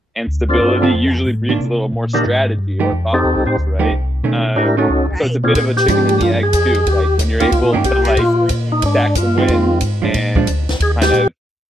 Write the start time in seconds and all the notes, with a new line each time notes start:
0.27 D2
0.49 C4 D4 F4 A4
0.61 G2
0.82 D3 C4 F4 A4
0.94 F2
1.26 A2
1.49 D#3 A#3 D4
1.60 C3
1.93 A#2
2.13 D#3 A#3 D4 D#4 G4 A#4
2.26 G#2
2.59 G2
2.80 F3 A3 D#4 G4
2.92 F2
3.13 C4 D#4 G4 A4
3.24 D#2
3.36 C2
3.45 A2 C4 D#4 G4 C5
3.57 D2
3.79 F3 A3 D#4 G4
3.90 C2
4.24 B2 D#3 A3 C#4
4.56 A2 D4 E4 G4 A#4
4.77 D#3 A3 C#4 D#4 F#4 A4
4.89 C#2
5.11 C#2
5.23 B2
5.44 A#2 C4 D4 F4 G#4
5.55 A#2 G#4, kick, ride
5.77 G4, snare
5.88 G#2 F3 G#3 D4, kick, hi-hat pedal, ride
6.09 ride
6.20 G2 F4, kick, ride
6.43 G#4
6.53 F2, kick, hi-hat pedal, ride
6.75 ride
6.86 D#2 G4, kick, ride
7.19 D2, kick, hi-hat pedal, ride
7.40 D2 D#3 A#3 C#4 F4 G4, ride
7.52 C#2, kick, ride
7.64 A#2
7.72 G2 D#3 A#3 C#4 D#4 G4
7.84 C2 G4, kick, hi-hat pedal, ride
8.05 ride
8.17 A#2 F4, kick, ride
8.49 A#2, kick, hi-hat pedal, ride
8.72 D#4
8.82 G#2 D4, kick, ride
9.15 G2 F4, kick, hi-hat pedal, ride
9.38 D#3 G#3 C4
9.48 F2, kick, ride
9.81 G#2, kick, hi-hat pedal, ride
10.02 G#2 F3 G#3 D4
10.14 A#2, kick, ride
10.35 F3 G#3 D4, kick
10.47 D2, kick, hi-hat pedal, ride
10.69 D2, snare, ride
10.80 D#2 G#4, kick, ride
11.02 G4, snare, ride
11.13 A#2, hi-hat pedal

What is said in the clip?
and stability usually yes. breeds a little more strategy or thoughtfulness right um right. so it's a bit of a chicken and the egg too like when you're able to like Absolutely. stack some wins and kind of